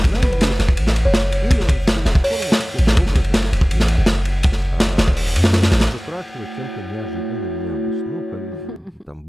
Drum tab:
RD |x-xxx-x-x-x-x-x-|x-x-x-x--xx-x-x-|x-xxx-x-x-x-x-x-|x---x-x--xx-xxxx|
HH |----------------|--------o-------|----------------|--------o-------|
SD |-o--ooo--o--o---|-o--o-o----o---o|-o--oo---o--o---|-o--o-o----ooooo|
BD |o-o----o--------|o-o----o--------|o-o----o--------|o------o--------|

RD |----------------|----------------|
HH |----------------|----------------|
SD |----------------|----------------|
BD |----------------|----------------|